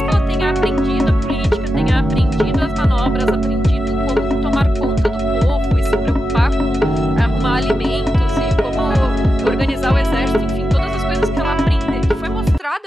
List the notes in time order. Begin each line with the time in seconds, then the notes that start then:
Already playing: F#1 A3 C#4 F#4 C#5 E5 F#5
0.08 D#5, closed hi-hat
0.12 kick
0.34 closed hi-hat
0.42 F#4
0.56 closed hi-hat
0.63 cross-stick
0.78 cross-stick, closed hi-hat
1.00 cross-stick, closed hi-hat
1.08 kick
1.22 closed hi-hat
1.30 cross-stick
1.44 kick, closed hi-hat
1.52 cross-stick
1.66 closed hi-hat
1.74 D#3
1.88 kick, closed hi-hat
1.96 cross-stick
2.10 closed hi-hat
2.18 kick
2.32 closed hi-hat
2.40 cross-stick
2.54 kick, cross-stick, closed hi-hat
2.62 cross-stick
2.76 closed hi-hat
2.84 kick
2.98 closed hi-hat
3.06 cross-stick
3.20 closed hi-hat
3.28 cross-stick
3.43 closed hi-hat
3.65 kick, closed hi-hat
3.87 closed hi-hat
4.09 closed hi-hat
4.17 cross-stick
4.31 cross-stick, closed hi-hat
4.53 cross-stick, closed hi-hat
4.61 kick
4.76 closed hi-hat
4.83 cross-stick
4.97 kick, closed hi-hat
5.05 cross-stick
5.19 closed hi-hat
5.41 kick, closed hi-hat
5.49 cross-stick
5.64 closed hi-hat
5.71 kick
5.85 closed hi-hat
5.93 cross-stick
6.08 kick, cross-stick, closed hi-hat
6.16 cross-stick
6.30 closed hi-hat
6.37 F#1, kick
6.52 closed hi-hat
6.60 cross-stick
6.74 closed hi-hat
6.81 D#3, cross-stick
6.96 closed hi-hat
7.18 kick, closed hi-hat
7.40 closed hi-hat
7.62 closed hi-hat
7.70 cross-stick
7.84 cross-stick, closed hi-hat
8.07 cross-stick, closed hi-hat
8.14 E4, kick
8.29 closed hi-hat
8.37 cross-stick
8.51 kick, closed hi-hat
8.58 D#5, cross-stick
8.73 closed hi-hat
8.78 F#4
8.90 G#4
8.95 kick, closed hi-hat
9.03 cross-stick
9.17 closed hi-hat
9.24 kick
9.39 closed hi-hat
9.47 cross-stick
9.61 kick, cross-stick, closed hi-hat
9.68 cross-stick
9.83 closed hi-hat
9.90 E4, kick
10.05 closed hi-hat
10.12 cross-stick
10.27 closed hi-hat
10.35 cross-stick
10.49 closed hi-hat
10.71 kick, closed hi-hat
10.79 F#4
10.93 closed hi-hat
11.15 closed hi-hat
11.23 cross-stick
11.37 cross-stick, closed hi-hat
11.45 E4
11.59 cross-stick, closed hi-hat
11.67 kick
11.81 closed hi-hat
11.88 cross-stick
12.03 kick, closed hi-hat
12.10 cross-stick
12.25 closed hi-hat
12.47 kick, closed hi-hat
12.55 cross-stick